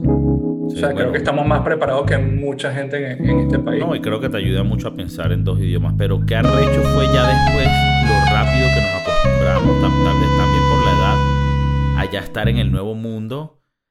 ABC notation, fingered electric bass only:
X:1
M:4/4
L:1/16
Q:"Swing 16ths" 1/4=75
K:C#m
V:1 name="Fingered electric bass" clef=bass
C,,2 z4 z B,,, z2 G,,,2 z4 | C,,2 z4 B,,,2 z2 G,,,6 | C,,6 C,,6 z2 ^B,,,2 | C,,6 C,,6 z2 ^B,,,2 |]